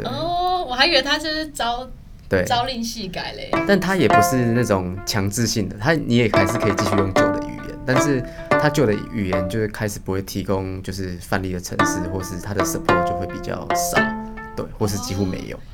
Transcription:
Already playing: D3 D4 A4 B4
3.53 E3 E4
4.10 F3 F4
6.34 E3 E4
6.41 E3
6.49 E3
6.55 E3
6.62 E3
6.70 E3
6.79 E3
6.86 E3
6.92 E3
6.98 E3
7.16 D3 D4
7.93 D3 E3
7.97 E4
8.51 D3 D4
9.33 D3
11.79 E3 D4
11.98 D#4
12.10 E4
12.60 E3
12.89 F3 F4
13.70 F3
13.96 A3 A4

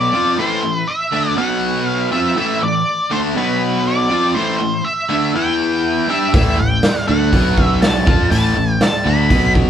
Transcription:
Already playing: B2 F#3 B3 D5
0.14 F3 C4 F4
0.39 A2 E3 A3 C5
0.64 A2 E3
0.77 B4
0.88 E5
1.12 D3 A3 D4
1.37 B2 F#3 B3 F#5
1.87 F5
2.11 F3 C4 F4 E5
2.36 A2 E3 A3 E5
2.62 A2 E3 D5
3.11 D3 A3 D4 C5
3.36 B2 F#3 B3 B4
3.87 D5
4.10 F3 C4 F4
4.35 A2 E3 A3 C5
4.60 A2 E3
4.85 E5
5.09 D3 A3 D4
5.35 E3 B3 E4 G5
6.09 G3 D4 G4 E5
6.33 A1 A2 E3 A3 E5, kick, open hi-hat
6.58 A1 A2 E3 G5
6.83 snare, open hi-hat
6.96 snare
7.08 D2 D3 A3 D4 F#5
7.32 B1 B2 F#3 B3, kick, open hi-hat
7.58 kick
7.65 E5
7.82 A5, snare, open hi-hat
8.06 F2 F3 C4 F4, kick
8.31 A1 A2 E3 A3 A5, open hi-hat
8.56 A1 A2 E3
8.81 A5, snare, open hi-hat
9.06 D2 D3 A3 D4 B5
9.30 B1 B2 F#3 B3, kick, open hi-hat
9.55 kick

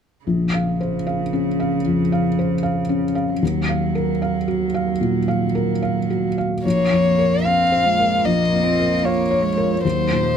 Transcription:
0.25 A#1 C#3
0.54 F5
0.81 C5
1.07 F5
1.33 C#4
1.60 F5
1.86 F2
2.12 F5
2.39 C5
2.63 F5
2.89 C#4
3.15 F5
3.40 D#2 F#3
3.69 F5
3.95 A#4
4.22 F5
4.48 F#4
4.74 F5
5.01 A#2
5.28 F5
5.55 A#4
5.82 F5
6.10 F#4
6.38 F5
6.64 A#1 A#3 F4 C#5
6.92 F2
7.18 A#4
7.44 C4 F5
7.72 C5
7.85 G#3
8.00 A#4
8.24 A#1 A#3 D#5
8.53 F2
8.63 C4
8.79 A#4
9.03 A#3 C#5 F5
9.31 C#5
9.42 G#3
9.57 A#4
9.82 D#2 F#3 A#3 D#4 C5
10.11 A#2
10.22 F3

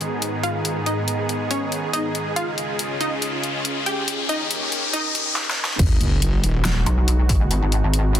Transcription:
Already playing: G#2 D#3 B3 C#4 G#4 C#5 D#5 A#5, riser
0.01 closed hi-hat
0.22 closed hi-hat
0.43 F4 F5, closed hi-hat
0.65 closed hi-hat
0.86 D#4 D#5, closed hi-hat
1.08 closed hi-hat
1.29 closed hi-hat
1.51 C#4 C#5, closed hi-hat
1.72 closed hi-hat
1.93 D#4 D#5, closed hi-hat
2.15 closed hi-hat
2.36 C#2 C#3 C#4 F4 F5, closed hi-hat
2.58 closed hi-hat
2.79 closed hi-hat
3.01 D#4 D#5, closed hi-hat
3.22 closed hi-hat
3.44 closed hi-hat
3.65 closed hi-hat
3.86 G4 G5, closed hi-hat
4.08 D#2 D#3 C#4 D#4 G4, closed hi-hat
4.24 A#4
4.29 D#4 D#5, closed hi-hat
4.51 closed hi-hat
4.72 closed hi-hat
4.93 D#4 D#5, closed hi-hat
5.15 closed hi-hat
5.36 snare
5.51 snare
5.65 snare
5.79 G#1 G#3 D#4 F#4 B4, kick, closed hi-hat, crash, sub drop
6.01 F#1, closed hi-hat
6.22 closed hi-hat
6.43 D#1, closed hi-hat
6.65 snare, closed hi-hat
6.86 B1, closed hi-hat
7.08 closed hi-hat
7.29 kick, open hi-hat
7.51 G#1, closed hi-hat
7.62 G#1
7.72 closed hi-hat
7.84 G#1
7.94 closed hi-hat
8.15 closed hi-hat

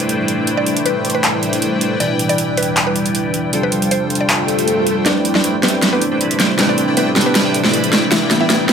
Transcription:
Already playing: A2 C3 E3 G3 A3 D4 E4 B4 C5 D5 G5
0.00 closed hi-hat
0.09 closed hi-hat
0.28 closed hi-hat
0.47 closed hi-hat
0.57 D5
0.66 closed hi-hat
0.77 closed hi-hat
0.86 B4, closed hi-hat
1.05 closed hi-hat
1.10 closed hi-hat
1.15 B4
1.24 clap, closed hi-hat
1.43 closed hi-hat
1.53 closed hi-hat
1.62 closed hi-hat
1.81 closed hi-hat
1.98 E2 B2 D3 E3 G3 D4 E4 B4 D5 G5, closed hi-hat
2.19 closed hi-hat
2.29 D5, closed hi-hat
2.38 closed hi-hat
2.57 B4, closed hi-hat
2.63 closed hi-hat
2.77 clap, closed hi-hat
2.87 B4
2.96 closed hi-hat
3.06 closed hi-hat
3.15 closed hi-hat
3.34 closed hi-hat
3.51 G2 C3 F3 G3 C4 F4 A4 C5 G5, closed hi-hat
3.55 D4
3.63 B4
3.72 closed hi-hat
3.82 closed hi-hat
3.91 C5, closed hi-hat
4.10 closed hi-hat
4.15 closed hi-hat
4.21 D5
4.29 clap, closed hi-hat, swell
4.48 closed hi-hat
4.59 closed hi-hat
4.68 closed hi-hat
4.87 closed hi-hat
5.04 A2 C3 E3 G3 A3 C4 D4 E4 B4 C5 D5 G5, snare, closed hi-hat, riser
5.08 B4
5.25 closed hi-hat
5.35 A3 D4 E4 B4 C5 D5 G5, snare
5.44 A3 E4 B4 C5 D5 G5, closed hi-hat
5.61 G3 A3 B3 C4 D4 E4 B4 C5 D5 G5, snare, closed hi-hat
5.68 closed hi-hat
5.82 A3 E4 B4 C5 D5 B5, snare, closed hi-hat
5.92 A3 B3 E4 B4 C5 D5 G5
6.02 closed hi-hat
6.11 A3 E4 B4 C5 D5 G5
6.20 A3 E4 B4 C5 D5 B5, closed hi-hat
6.31 closed hi-hat
6.39 A3 E4 B4 C5 D5 G5, snare, closed hi-hat
6.57 G3 A3 C4 D4 E4 B4 C5 D5 G5, snare, closed hi-hat
6.69 D4 D5
6.78 closed hi-hat
6.88 A3 E4 B4 C5 D5 G5
6.97 A3 B3 E4 B4 C5 D5 G5, closed hi-hat
7.14 C3 G3 A3 D4 E4 B4 C5 D5 G5, snare, closed hi-hat
7.18 B4, closed hi-hat
7.26 B3 B4
7.35 A3 E4 B4 C5 D5 B5, snare, closed hi-hat
7.45 A3 E4 B4 C5 D5 G5
7.54 closed hi-hat
7.64 A3 E4 B4 C5 D5 G5, snare
7.73 A3 E4 B4 C5 D5 B5, closed hi-hat
7.84 closed hi-hat
7.92 A3 E4 B4 C5 D5 G5, snare, closed hi-hat
8.10 E2 D3 E3 B3 D4 E4 G4 B4 D5 E5 G5, snare, closed hi-hat
8.31 snare, closed hi-hat
8.40 E3 E4 B4 D5 E5 G5
8.49 E3 E4 B4 D5 G5, snare, closed hi-hat
8.67 E3 B3 E4 B4 D5 G5, snare, closed hi-hat

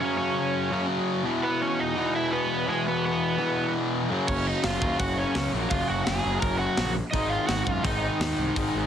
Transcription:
0.00 F#2 C#3 F#3 C#4 C#5
0.17 C#4 C#5
0.70 F#2 C#3 F#3
1.24 E2 B2 E3
1.43 B3 B4
1.61 C#4 C#5
1.80 D#4 D#5
1.95 E2 B2 E3
2.16 E4 E5
2.32 B3 B4
2.66 E2 B2 E3 G#3 G#4
2.88 B3 B4
3.05 B3 B4
3.38 E2 B2 E3
4.10 F#2 C#3 F#3
4.28 F#1 C#4 C#5, kick, crash
4.47 D#4 D#5
4.64 F#1 F4 F5, snare, open hi-hat
4.81 D#2 F#2 C#3 F#3, kick
4.99 F#1 F#4 F#5, kick, open hi-hat
5.17 C#4 C#5
5.35 C#2, snare, open hi-hat
5.53 A#1 F#2 C#3 F#3
5.70 F#1 F4 F5, kick, open hi-hat
5.88 F#1 F#4 F#5
6.04 F#1 G#4 G#5, snare, open hi-hat
6.24 F#1 F#2 C#3 F#3
6.40 F#1 A#4 A#5, kick, open hi-hat
6.59 F#4 F#5
6.77 A#1, snare, open hi-hat
7.11 G#1 G#2 D#3 D#4 D#5, kick, open hi-hat
7.15 G#3
7.29 F4 F5
7.47 G#1 F#4 F#5, snare, open hi-hat
7.65 F#2 F4 F5, kick
7.83 G#1 G#2 D#3 G#3 D#4 D#5, kick, open hi-hat
8.20 D#2, snare, open hi-hat
8.38 C2
8.56 G#1 G#2 D#3 G#3, kick, open hi-hat
8.75 G#1

